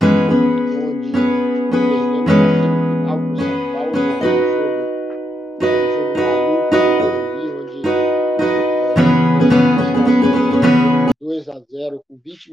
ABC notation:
X:1
M:4/4
L:1/16
Q:"Swing 16ths" 1/4=108
K:E
V:1 name="Steel-string acoustic guitar"
[E,G,B,CGB]2 [B,CGB]6 [B,CGB]4 [B,CGB]4 | [E,G,B,CGB]8 [B,CGB]4 [B,CGB]2 [DFBd]2- | [DFBd]8 [DFBd]4 [DFBd]4 | [DFBd]2 [FBd]6 [DFBd]4 [DFBd]4 |
[C,E,B,CGB]3 [B,CGB] [C,E,B,CGB]2 [B,CGB] [B,CGB] [B,CGB] [B,CGB] [B,CGB] [B,CGB] [C,E,B,CGB]3 [GB] |]